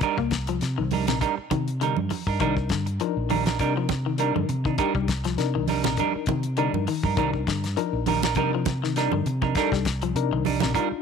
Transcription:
0.01 G3 D4 D#4 A#4, kick, closed hi-hat
0.17 C2 A#3, muted clean electric guitar stroke, kick
0.31 muted clean electric guitar stroke, kick, snare, closed hi-hat
0.47 F3, muted clean electric guitar stroke, closed hi-hat
0.61 C3, muted clean electric guitar stroke, snare, closed hi-hat
0.78 C2 D#3
0.91 G3 D4 D#4 A#4, open hi-hat, high conga
1.07 A#1 C3 D4 D#4 A#4, snare, closed hi-hat, high conga
1.21 G3 D4 D#4 A#4, kick, closed hi-hat
1.37 muted clean electric guitar stroke, muted fingered electric bass stroke
1.51 C3 D#3, muted clean electric guitar stroke, kick, closed hi-hat, high conga
1.68 closed hi-hat
1.81 D3 G3 D#4 A#4, closed hi-hat
1.96 G2, muted clean electric guitar stroke, high conga
2.10 muted clean electric guitar stroke, open hi-hat, high conga
2.27 G2 D4 D#4 A#4, kick
2.40 C2 D#3 G3 D4 D#4 A#4, kick, closed hi-hat
2.57 muted clean electric guitar stroke, kick
2.69 G2 D3, muted clean electric guitar stroke, kick, snare, closed hi-hat
2.86 muted clean electric guitar stroke, closed hi-hat
3.00 F3 D4 D#4 A#4, muted clean electric guitar stroke, closed hi-hat
3.17 A#1
3.30 D#3 G3 D4 D#4 A#4, open hi-hat, high conga
3.46 D4 D#4 A#4, snare, closed hi-hat, high conga
3.59 C3 G3 D4 D#4 A#4, kick, closed hi-hat
3.76 F3, muted clean electric guitar stroke
3.89 muted clean electric guitar stroke, kick, snare, closed hi-hat, high conga
4.06 D#3
4.18 G3 D4 D#4 A#4, closed hi-hat
4.36 G2 D3, muted clean electric guitar stroke, high conga
4.49 C3, muted clean electric guitar stroke, closed hi-hat
4.65 D#3 D4 D#4, kick
4.78 G3 D4 D#4 G4 A#4, kick, closed hi-hat
4.95 C2 G3, muted clean electric guitar stroke, kick
5.08 muted clean electric guitar stroke, kick, snare, closed hi-hat
5.24 F3, muted clean electric guitar stroke, snare, closed hi-hat
5.38 C3 D4 D#4 A#4, muted clean electric guitar stroke, snare, closed hi-hat
5.55 C2 D#3
5.68 G3 D4 D#4 A#4, open hi-hat, high conga
5.84 A#1 C3 D4 D#4 A#4, snare, closed hi-hat, high conga
5.97 G3 D4 D#4 A#4, kick, closed hi-hat, high conga
6.15 muted fingered electric bass stroke, muted clean electric guitar stroke
6.26 C3 D#3, muted clean electric guitar stroke, kick, closed hi-hat, high conga
6.43 closed hi-hat
6.57 D3 G3 D4 D#4 A#4, closed hi-hat
6.73 G2, muted clean electric guitar stroke, high conga
6.87 D#3, muted clean electric guitar stroke, open hi-hat
7.03 G2 D4 D#4 A#4, kick, high conga
7.17 C2 D#3 G3 D4 D#4 A#4, kick, closed hi-hat
7.33 muted clean electric guitar stroke, kick
7.47 G2 D3, muted clean electric guitar stroke, kick, snare, closed hi-hat
7.64 muted clean electric guitar stroke, snare, closed hi-hat
7.77 F3 D4 D#4 A#4, muted clean electric guitar stroke, closed hi-hat
7.93 A#1
8.06 D#3 G3 D4 D#4 A#4, open hi-hat, high conga
8.22 D4 D#4 A#4, snare, closed hi-hat, high conga
8.35 C3 G3 D4 D#4 A#4, kick, closed hi-hat, high conga
8.54 F3, muted clean electric guitar stroke
8.65 muted clean electric guitar stroke, kick, snare, closed hi-hat, high conga
8.84 D#3, snare
8.96 G3 D4 D#4 A#4, snare, closed hi-hat
9.12 G2 D3, muted clean electric guitar stroke, high conga
9.26 C3, muted clean electric guitar stroke, closed hi-hat
9.42 D4 D#4 A#4, muted clean electric guitar stroke, kick, high conga
9.55 G3 D4 D#4 A4 A#4, kick, snare, closed hi-hat
9.72 C2 G3, muted clean electric guitar stroke, kick, snare
9.85 muted clean electric guitar stroke, kick, snare, closed hi-hat
10.02 F3, muted clean electric guitar stroke, closed hi-hat
10.15 C3 D4 D#4 A#4, muted clean electric guitar stroke, closed hi-hat
10.31 C2 D#3
10.45 G3 D4 D#4, open hi-hat, high conga
10.60 A#1 C3 D4 D#4 A#4, snare, closed hi-hat, high conga
10.74 G3 D4 D#4 F4 A#4, kick, closed hi-hat
10.91 muted clean electric guitar stroke, muted fingered electric bass stroke

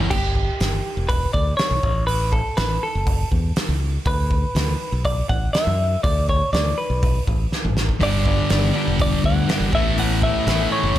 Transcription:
Already playing: A3
0.10 G1 G4, kick, crash
0.35 kick
0.60 G1, snare, open hi-hat
0.97 E1
1.09 B4, kick, open hi-hat
1.33 D2 D5, kick
1.57 C#5, snare, open hi-hat
1.71 B1
1.83 A1, kick
2.07 B4, open hi-hat
2.32 A4, kick
2.57 A1 B4, snare, open hi-hat
2.83 A4
2.95 F#1
3.07 kick, open hi-hat
3.32 E2, kick
3.56 snare, open hi-hat
3.69 C#2
4.06 D2 B4, kick, open hi-hat
4.31 kick
4.55 D2, snare, open hi-hat
4.92 B1
5.05 D5, kick, open hi-hat
5.29 A1 F#5, kick
5.53 E5, snare, open hi-hat
5.67 F#2
6.03 D2 D5, kick, open hi-hat
6.29 C#5, kick
6.53 D2 D5, snare, open hi-hat
6.78 B4
6.90 B1
7.03 kick, open hi-hat
7.27 A1, kick
7.52 snare
7.65 A1, mid tom
7.77 snare
7.89 kick
8.01 G1 G2 D3 G3 B3 D4 G4 D5, kick, open hi-hat
8.25 G3 B3 D4 G4, kick
8.50 G1 G3 B3 D4 G4, snare, open hi-hat
8.74 G2 D3 G3 B3 D4 G4
8.88 E1
9.00 D5, kick, open hi-hat
9.24 D2 F#5, kick
9.48 G2 D3 G3 B3 D4 G4, snare, open hi-hat
9.60 G1
9.73 A1 A2 E3 A3 B3 C#4 E4 E5, kick
9.97 A2 E3 B3 C#4 E4 F#5, open hi-hat
10.22 B3 C#4 E4 E5, kick
10.45 A1 A2 E3 A3 B3 C#4 E4, snare, open hi-hat
10.70 B3 C#4 E4 C#5
10.83 F#1
10.96 open hi-hat

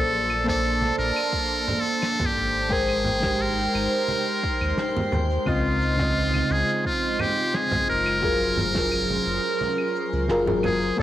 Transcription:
Already playing: A#1 A#3 D4 A4 C5 D5 A5 C6
0.13 open hi-hat
0.30 cabasa, claves
0.44 A#3 A5, kick, snare, high conga, cabasa
0.48 A4 C5 D5
0.64 open hi-hat
0.82 high conga
0.98 A#1 A#4, cabasa
1.16 open hi-hat, cabasa, claves
1.33 kick, open hi-hat
1.51 open hi-hat
1.68 low conga, cabasa
1.81 A4
1.86 cabasa
2.02 snare, open hi-hat, cabasa, claves
2.20 kick, low conga
2.26 G4
2.36 G#1, cabasa
2.54 cabasa
2.69 G#3 D#4 G#4 A#4 C5 G5, kick, open hi-hat, cabasa
2.89 open hi-hat, claves
3.05 low conga, cabasa
3.20 G#3 G4, kick, snare, high conga
3.25 A#4 C5
3.41 A#4, open hi-hat, cabasa
3.58 open hi-hat
3.74 G#1, cabasa, claves
3.92 open hi-hat, cabasa
4.08 open hi-hat, high conga, cabasa
4.43 kick, cabasa
4.61 D#2, open hi-hat, cabasa, claves
4.77 snare, open hi-hat, cabasa
4.96 open hi-hat, low conga
5.12 D#2, low conga, cabasa
5.30 open hi-hat, cabasa
5.45 C#2 C#3 C4 D#4 F4 D#5, kick, open hi-hat, cabasa, claves
5.65 open hi-hat
5.81 cabasa
5.96 C#3 C4, kick, snare, high conga, cabasa
6.00 F4 D#5
6.16 open hi-hat, cabasa
6.34 high conga, claves
6.50 C#2 G#4, cabasa
6.68 open hi-hat, cabasa
6.84 F4, kick, open hi-hat, cabasa
7.19 G4, low conga, cabasa, claves
7.37 cabasa
7.54 G#4, snare, open hi-hat, cabasa
7.71 kick, low conga
7.88 F#1 A#4, cabasa
8.06 cabasa, claves
8.21 F#3 C#4 F4 G#4 A#4, kick, open hi-hat, cabasa
8.40 open hi-hat
8.58 low conga, cabasa
8.72 F#3 F4, kick, snare, open hi-hat, high conga
8.76 G#4 A#4
8.91 open hi-hat, cabasa, claves
9.09 open hi-hat, high conga
9.26 F#1, cabasa
9.44 open hi-hat, cabasa
9.60 open hi-hat, high conga, cabasa
9.78 open hi-hat, claves
9.96 cabasa
10.13 C#2, open hi-hat, cabasa
10.28 F#1 F#3 F4 G#4 A#4, snare, open hi-hat, cabasa
10.46 F#3 F4 G#4 A#4, open hi-hat, low conga
10.63 G#4, low conga, cabasa, claves
10.82 open hi-hat, cabasa
10.97 A#1 D3 A#3 A4 C5 C6, kick, open hi-hat, high bongo, cabasa

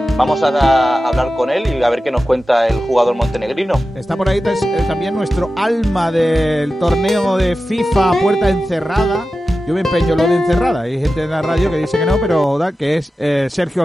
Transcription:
Already playing: A3 D#4
0.09 F#2, kick
0.27 G4
0.45 C4
0.61 C3 E4, kick
1.13 C3, kick
1.65 C3, kick
2.17 C3, kick
2.69 C3 G4, kick
3.06 G3
3.22 C3, kick
3.74 C3, kick
4.10 G3
4.26 C3, kick
4.45 A#4
4.62 G4
4.79 G2 D4, kick
5.15 B3
5.31 G2, kick
5.83 G2 D4, kick
6.19 B3
6.34 G2, kick
6.71 G4
6.88 G2 G4, kick
7.08 A#4
7.24 B3
7.40 G2, kick
7.78 A#4
7.92 G2, kick
7.96 G4
8.12 G4
8.44 G2, kick
8.80 G4
8.96 F3 G4, kick
9.15 C5
9.33 F4
9.48 F3, kick
9.85 C5
10.00 F3 G4, kick
10.18 F4
10.53 F3, kick
11.05 C3 C5, kick
11.41 G4 C5
11.57 C3, kick
11.94 A4
12.10 C3, kick
12.30 G4

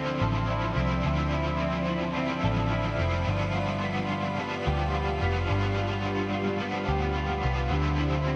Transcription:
Already playing: D2 D3 F3 C4 E4 A4 D5 E5 C6
0.21 A1 A4
0.50 E4
0.76 C2 C4 E4
0.82 F3
1.03 D2 D3 F3 B5
1.09 C4 E4
1.33 E4
1.61 C4
1.89 E4
2.16 D3 F3 C4
2.21 E4
2.44 A1 A4
2.72 E4
2.99 F1 C4 E4
3.04 F3
3.27 G1 G2 D3 F3 G4 F5
3.32 B3 F4
3.56 F4
3.84 B3
4.11 F4
4.39 D3 F3 B3
4.43 F4
4.66 D2 G4
4.95 F4
5.21 F1 B3 F4
5.26 F3
5.48 G1 G2 D3
5.52 F3 B3 F4
5.78 F4
6.06 B3
6.34 F4
6.60 D3 F3 B3
6.64 F4
6.88 D2 G4
7.16 F4
7.43 C2 B3 F4
7.47 F3
7.70 D2 D3 F3 D5 E5 C6
7.75 C4 E4
7.99 E4
8.27 C4

